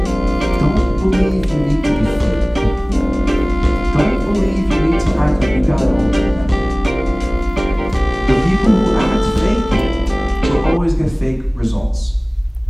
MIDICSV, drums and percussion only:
0, 0, Header, 1, 2, 480
1, 0, Start_track
1, 0, Tempo, 715137
1, 36, Time_signature, 4, 2, 24, 8
1, 7233, End_track
2, 0, Start_track
2, 0, Title_t, "Drums"
2, 36, Note_on_c, 9, 42, 95
2, 103, Note_off_c, 9, 42, 0
2, 182, Note_on_c, 9, 42, 43
2, 249, Note_off_c, 9, 42, 0
2, 277, Note_on_c, 9, 42, 74
2, 344, Note_off_c, 9, 42, 0
2, 516, Note_on_c, 9, 36, 109
2, 517, Note_on_c, 9, 42, 85
2, 519, Note_on_c, 9, 37, 103
2, 583, Note_off_c, 9, 36, 0
2, 584, Note_off_c, 9, 42, 0
2, 586, Note_off_c, 9, 37, 0
2, 658, Note_on_c, 9, 42, 44
2, 725, Note_off_c, 9, 42, 0
2, 756, Note_on_c, 9, 42, 62
2, 823, Note_off_c, 9, 42, 0
2, 993, Note_on_c, 9, 42, 76
2, 1060, Note_off_c, 9, 42, 0
2, 1140, Note_on_c, 9, 42, 46
2, 1207, Note_off_c, 9, 42, 0
2, 1240, Note_on_c, 9, 42, 63
2, 1307, Note_off_c, 9, 42, 0
2, 1478, Note_on_c, 9, 36, 101
2, 1478, Note_on_c, 9, 42, 104
2, 1481, Note_on_c, 9, 37, 102
2, 1545, Note_off_c, 9, 36, 0
2, 1545, Note_off_c, 9, 42, 0
2, 1548, Note_off_c, 9, 37, 0
2, 1618, Note_on_c, 9, 42, 42
2, 1685, Note_off_c, 9, 42, 0
2, 1713, Note_on_c, 9, 42, 77
2, 1780, Note_off_c, 9, 42, 0
2, 1861, Note_on_c, 9, 42, 29
2, 1928, Note_off_c, 9, 42, 0
2, 1957, Note_on_c, 9, 42, 93
2, 2024, Note_off_c, 9, 42, 0
2, 2100, Note_on_c, 9, 42, 40
2, 2167, Note_off_c, 9, 42, 0
2, 2195, Note_on_c, 9, 42, 76
2, 2263, Note_off_c, 9, 42, 0
2, 2344, Note_on_c, 9, 42, 33
2, 2412, Note_off_c, 9, 42, 0
2, 2437, Note_on_c, 9, 36, 99
2, 2439, Note_on_c, 9, 42, 86
2, 2441, Note_on_c, 9, 37, 103
2, 2504, Note_off_c, 9, 36, 0
2, 2506, Note_off_c, 9, 42, 0
2, 2508, Note_off_c, 9, 37, 0
2, 2580, Note_on_c, 9, 42, 44
2, 2647, Note_off_c, 9, 42, 0
2, 2676, Note_on_c, 9, 42, 63
2, 2743, Note_off_c, 9, 42, 0
2, 2820, Note_on_c, 9, 42, 33
2, 2887, Note_off_c, 9, 42, 0
2, 2916, Note_on_c, 9, 42, 78
2, 2983, Note_off_c, 9, 42, 0
2, 3061, Note_on_c, 9, 42, 39
2, 3128, Note_off_c, 9, 42, 0
2, 3160, Note_on_c, 9, 42, 71
2, 3227, Note_off_c, 9, 42, 0
2, 3398, Note_on_c, 9, 42, 94
2, 3399, Note_on_c, 9, 36, 96
2, 3401, Note_on_c, 9, 37, 109
2, 3465, Note_off_c, 9, 42, 0
2, 3466, Note_off_c, 9, 36, 0
2, 3468, Note_off_c, 9, 37, 0
2, 3539, Note_on_c, 9, 42, 45
2, 3606, Note_off_c, 9, 42, 0
2, 3633, Note_on_c, 9, 42, 70
2, 3700, Note_off_c, 9, 42, 0
2, 3779, Note_on_c, 9, 42, 33
2, 3846, Note_off_c, 9, 42, 0
2, 3876, Note_on_c, 9, 42, 92
2, 3943, Note_off_c, 9, 42, 0
2, 4020, Note_on_c, 9, 42, 40
2, 4087, Note_off_c, 9, 42, 0
2, 4116, Note_on_c, 9, 42, 71
2, 4184, Note_off_c, 9, 42, 0
2, 4356, Note_on_c, 9, 36, 103
2, 4356, Note_on_c, 9, 42, 82
2, 4357, Note_on_c, 9, 37, 104
2, 4423, Note_off_c, 9, 36, 0
2, 4423, Note_off_c, 9, 42, 0
2, 4424, Note_off_c, 9, 37, 0
2, 4497, Note_on_c, 9, 42, 43
2, 4564, Note_off_c, 9, 42, 0
2, 4594, Note_on_c, 9, 42, 65
2, 4661, Note_off_c, 9, 42, 0
2, 4738, Note_on_c, 9, 42, 34
2, 4805, Note_off_c, 9, 42, 0
2, 4835, Note_on_c, 9, 42, 90
2, 4902, Note_off_c, 9, 42, 0
2, 4980, Note_on_c, 9, 42, 40
2, 5047, Note_off_c, 9, 42, 0
2, 5080, Note_on_c, 9, 37, 58
2, 5081, Note_on_c, 9, 42, 62
2, 5147, Note_off_c, 9, 37, 0
2, 5148, Note_off_c, 9, 42, 0
2, 5317, Note_on_c, 9, 42, 103
2, 5319, Note_on_c, 9, 36, 103
2, 5320, Note_on_c, 9, 37, 101
2, 5384, Note_off_c, 9, 42, 0
2, 5387, Note_off_c, 9, 36, 0
2, 5387, Note_off_c, 9, 37, 0
2, 5458, Note_on_c, 9, 42, 45
2, 5525, Note_off_c, 9, 42, 0
2, 5553, Note_on_c, 9, 46, 70
2, 5620, Note_off_c, 9, 46, 0
2, 5798, Note_on_c, 9, 42, 100
2, 5865, Note_off_c, 9, 42, 0
2, 5944, Note_on_c, 9, 42, 48
2, 6011, Note_off_c, 9, 42, 0
2, 6040, Note_on_c, 9, 42, 77
2, 6107, Note_off_c, 9, 42, 0
2, 6279, Note_on_c, 9, 36, 100
2, 6281, Note_on_c, 9, 42, 99
2, 6283, Note_on_c, 9, 38, 99
2, 6346, Note_off_c, 9, 36, 0
2, 6348, Note_off_c, 9, 42, 0
2, 6350, Note_off_c, 9, 38, 0
2, 6422, Note_on_c, 9, 42, 43
2, 6489, Note_off_c, 9, 42, 0
2, 6518, Note_on_c, 9, 42, 71
2, 6585, Note_off_c, 9, 42, 0
2, 6662, Note_on_c, 9, 42, 34
2, 6729, Note_off_c, 9, 42, 0
2, 6756, Note_on_c, 9, 42, 90
2, 6823, Note_off_c, 9, 42, 0
2, 6902, Note_on_c, 9, 42, 47
2, 6969, Note_off_c, 9, 42, 0
2, 7003, Note_on_c, 9, 38, 64
2, 7004, Note_on_c, 9, 42, 74
2, 7070, Note_off_c, 9, 38, 0
2, 7071, Note_off_c, 9, 42, 0
2, 7233, End_track
0, 0, End_of_file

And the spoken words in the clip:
don't believe you need to be fake. Don't believe you need to act like you got it all together. The people who act fake will always get fake results.